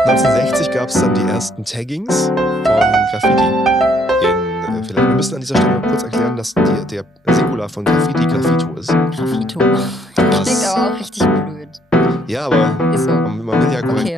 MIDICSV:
0, 0, Header, 1, 2, 480
1, 0, Start_track
1, 0, Tempo, 575264
1, 68, Time_signature, 4, 2, 24, 8
1, 5347, Tempo, 580833
1, 11698, End_track
2, 0, Start_track
2, 0, Title_t, "Grand piano"
2, 0, Program_c, 0, 0
2, 67, Note_on_c, 0, 45, 53
2, 69, Note_on_c, 0, 55, 49
2, 72, Note_on_c, 0, 79, 103
2, 76, Note_on_c, 0, 60, 63
2, 200, Note_off_c, 0, 79, 0
2, 205, Note_on_c, 0, 76, 99
2, 423, Note_off_c, 0, 76, 0
2, 440, Note_on_c, 0, 74, 73
2, 660, Note_off_c, 0, 74, 0
2, 752, Note_off_c, 0, 45, 0
2, 753, Note_off_c, 0, 55, 0
2, 756, Note_off_c, 0, 60, 0
2, 790, Note_on_c, 0, 43, 61
2, 798, Note_on_c, 0, 54, 58
2, 798, Note_on_c, 0, 59, 67
2, 1111, Note_off_c, 0, 43, 0
2, 1116, Note_off_c, 0, 54, 0
2, 1116, Note_off_c, 0, 59, 0
2, 1739, Note_on_c, 0, 50, 47
2, 1745, Note_on_c, 0, 54, 53
2, 1750, Note_on_c, 0, 60, 60
2, 1979, Note_on_c, 0, 72, 82
2, 2203, Note_off_c, 0, 72, 0
2, 2215, Note_on_c, 0, 76, 91
2, 2314, Note_on_c, 0, 77, 68
2, 2316, Note_off_c, 0, 76, 0
2, 2346, Note_on_c, 0, 78, 97
2, 2347, Note_off_c, 0, 77, 0
2, 2426, Note_off_c, 0, 50, 0
2, 2429, Note_off_c, 0, 54, 0
2, 2431, Note_off_c, 0, 60, 0
2, 2437, Note_off_c, 0, 78, 0
2, 2450, Note_on_c, 0, 78, 94
2, 2697, Note_on_c, 0, 45, 53
2, 2698, Note_on_c, 0, 79, 92
2, 2703, Note_off_c, 0, 78, 0
2, 2704, Note_on_c, 0, 55, 55
2, 2708, Note_on_c, 0, 60, 73
2, 2818, Note_on_c, 0, 81, 99
2, 2830, Note_off_c, 0, 79, 0
2, 3046, Note_off_c, 0, 81, 0
2, 3053, Note_on_c, 0, 79, 104
2, 3176, Note_on_c, 0, 76, 89
2, 3177, Note_off_c, 0, 79, 0
2, 3385, Note_off_c, 0, 45, 0
2, 3389, Note_off_c, 0, 55, 0
2, 3391, Note_off_c, 0, 60, 0
2, 3414, Note_on_c, 0, 72, 95
2, 3426, Note_off_c, 0, 76, 0
2, 3539, Note_on_c, 0, 69, 82
2, 3548, Note_off_c, 0, 72, 0
2, 3871, Note_off_c, 0, 69, 0
2, 3900, Note_on_c, 0, 45, 47
2, 4016, Note_off_c, 0, 45, 0
2, 4145, Note_on_c, 0, 55, 68
2, 4147, Note_on_c, 0, 48, 80
2, 4149, Note_on_c, 0, 59, 86
2, 4258, Note_off_c, 0, 55, 0
2, 4260, Note_off_c, 0, 48, 0
2, 4260, Note_off_c, 0, 59, 0
2, 4277, Note_on_c, 0, 55, 23
2, 4278, Note_on_c, 0, 59, 25
2, 4318, Note_off_c, 0, 55, 0
2, 4319, Note_off_c, 0, 59, 0
2, 4627, Note_on_c, 0, 50, 71
2, 4628, Note_on_c, 0, 43, 83
2, 4630, Note_on_c, 0, 54, 78
2, 4634, Note_on_c, 0, 57, 79
2, 4634, Note_on_c, 0, 59, 84
2, 4740, Note_off_c, 0, 50, 0
2, 4741, Note_off_c, 0, 43, 0
2, 4742, Note_off_c, 0, 54, 0
2, 4744, Note_off_c, 0, 57, 0
2, 4744, Note_off_c, 0, 59, 0
2, 4864, Note_on_c, 0, 57, 59
2, 4866, Note_on_c, 0, 59, 70
2, 4979, Note_off_c, 0, 57, 0
2, 4980, Note_off_c, 0, 59, 0
2, 5113, Note_on_c, 0, 57, 60
2, 5119, Note_on_c, 0, 59, 62
2, 5225, Note_off_c, 0, 57, 0
2, 5228, Note_off_c, 0, 59, 0
2, 5476, Note_on_c, 0, 54, 61
2, 5478, Note_on_c, 0, 43, 59
2, 5478, Note_on_c, 0, 57, 62
2, 5479, Note_on_c, 0, 50, 56
2, 5481, Note_on_c, 0, 59, 75
2, 5576, Note_off_c, 0, 54, 0
2, 5577, Note_off_c, 0, 43, 0
2, 5577, Note_off_c, 0, 50, 0
2, 5577, Note_off_c, 0, 57, 0
2, 5579, Note_off_c, 0, 59, 0
2, 6064, Note_on_c, 0, 48, 81
2, 6066, Note_on_c, 0, 52, 70
2, 6068, Note_on_c, 0, 54, 73
2, 6070, Note_on_c, 0, 57, 72
2, 6071, Note_on_c, 0, 59, 92
2, 6179, Note_off_c, 0, 48, 0
2, 6180, Note_off_c, 0, 52, 0
2, 6180, Note_off_c, 0, 54, 0
2, 6181, Note_off_c, 0, 57, 0
2, 6182, Note_off_c, 0, 59, 0
2, 6199, Note_on_c, 0, 57, 20
2, 6199, Note_on_c, 0, 59, 26
2, 6240, Note_off_c, 0, 57, 0
2, 6240, Note_off_c, 0, 59, 0
2, 6548, Note_on_c, 0, 50, 86
2, 6550, Note_on_c, 0, 52, 72
2, 6552, Note_on_c, 0, 59, 91
2, 6660, Note_off_c, 0, 50, 0
2, 6661, Note_off_c, 0, 52, 0
2, 6662, Note_off_c, 0, 59, 0
2, 6782, Note_on_c, 0, 52, 61
2, 6787, Note_on_c, 0, 59, 69
2, 6897, Note_off_c, 0, 52, 0
2, 6900, Note_off_c, 0, 59, 0
2, 6920, Note_on_c, 0, 48, 55
2, 7017, Note_off_c, 0, 48, 0
2, 7030, Note_on_c, 0, 52, 63
2, 7032, Note_on_c, 0, 59, 60
2, 7141, Note_off_c, 0, 52, 0
2, 7142, Note_off_c, 0, 59, 0
2, 7393, Note_on_c, 0, 50, 63
2, 7398, Note_on_c, 0, 52, 66
2, 7401, Note_on_c, 0, 59, 75
2, 7493, Note_off_c, 0, 50, 0
2, 7495, Note_off_c, 0, 52, 0
2, 7497, Note_off_c, 0, 59, 0
2, 7636, Note_on_c, 0, 48, 55
2, 7734, Note_off_c, 0, 48, 0
2, 7749, Note_on_c, 0, 45, 49
2, 7860, Note_off_c, 0, 45, 0
2, 7982, Note_on_c, 0, 48, 75
2, 7986, Note_on_c, 0, 55, 78
2, 7990, Note_on_c, 0, 59, 91
2, 8096, Note_off_c, 0, 59, 0
2, 8097, Note_off_c, 0, 48, 0
2, 8098, Note_off_c, 0, 55, 0
2, 8108, Note_on_c, 0, 59, 27
2, 8111, Note_on_c, 0, 55, 22
2, 8154, Note_off_c, 0, 59, 0
2, 8155, Note_off_c, 0, 55, 0
2, 8461, Note_on_c, 0, 50, 78
2, 8462, Note_on_c, 0, 43, 81
2, 8465, Note_on_c, 0, 54, 82
2, 8465, Note_on_c, 0, 59, 98
2, 8467, Note_on_c, 0, 57, 81
2, 8576, Note_off_c, 0, 50, 0
2, 8577, Note_off_c, 0, 43, 0
2, 8578, Note_off_c, 0, 54, 0
2, 8578, Note_off_c, 0, 59, 0
2, 8579, Note_off_c, 0, 57, 0
2, 8701, Note_on_c, 0, 57, 61
2, 8707, Note_on_c, 0, 59, 71
2, 8816, Note_off_c, 0, 57, 0
2, 8819, Note_off_c, 0, 59, 0
2, 8942, Note_on_c, 0, 57, 58
2, 8947, Note_on_c, 0, 59, 64
2, 9057, Note_off_c, 0, 57, 0
2, 9059, Note_off_c, 0, 59, 0
2, 9308, Note_on_c, 0, 50, 57
2, 9310, Note_on_c, 0, 43, 65
2, 9311, Note_on_c, 0, 54, 64
2, 9313, Note_on_c, 0, 59, 73
2, 9314, Note_on_c, 0, 57, 56
2, 9410, Note_off_c, 0, 50, 0
2, 9411, Note_off_c, 0, 43, 0
2, 9412, Note_off_c, 0, 54, 0
2, 9413, Note_off_c, 0, 57, 0
2, 9413, Note_off_c, 0, 59, 0
2, 9905, Note_on_c, 0, 48, 82
2, 9906, Note_on_c, 0, 52, 73
2, 9907, Note_on_c, 0, 54, 75
2, 9908, Note_on_c, 0, 57, 69
2, 9912, Note_on_c, 0, 59, 86
2, 10018, Note_off_c, 0, 48, 0
2, 10019, Note_off_c, 0, 52, 0
2, 10019, Note_off_c, 0, 54, 0
2, 10020, Note_off_c, 0, 57, 0
2, 10022, Note_off_c, 0, 59, 0
2, 10037, Note_on_c, 0, 59, 23
2, 10039, Note_on_c, 0, 57, 21
2, 10078, Note_off_c, 0, 59, 0
2, 10079, Note_off_c, 0, 57, 0
2, 10393, Note_on_c, 0, 50, 87
2, 10393, Note_on_c, 0, 52, 76
2, 10399, Note_on_c, 0, 59, 86
2, 10502, Note_off_c, 0, 50, 0
2, 10502, Note_off_c, 0, 52, 0
2, 10506, Note_off_c, 0, 59, 0
2, 10625, Note_on_c, 0, 52, 62
2, 10629, Note_on_c, 0, 59, 65
2, 10739, Note_off_c, 0, 52, 0
2, 10741, Note_off_c, 0, 59, 0
2, 10748, Note_on_c, 0, 48, 60
2, 10851, Note_off_c, 0, 48, 0
2, 10860, Note_on_c, 0, 52, 58
2, 10864, Note_on_c, 0, 59, 58
2, 10976, Note_off_c, 0, 52, 0
2, 10978, Note_off_c, 0, 59, 0
2, 11228, Note_on_c, 0, 50, 65
2, 11228, Note_on_c, 0, 52, 51
2, 11232, Note_on_c, 0, 59, 70
2, 11331, Note_off_c, 0, 50, 0
2, 11331, Note_off_c, 0, 52, 0
2, 11333, Note_off_c, 0, 59, 0
2, 11478, Note_on_c, 0, 48, 58
2, 11576, Note_off_c, 0, 48, 0
2, 11590, Note_on_c, 0, 45, 48
2, 11698, Note_off_c, 0, 45, 0
2, 11698, End_track
0, 0, End_of_file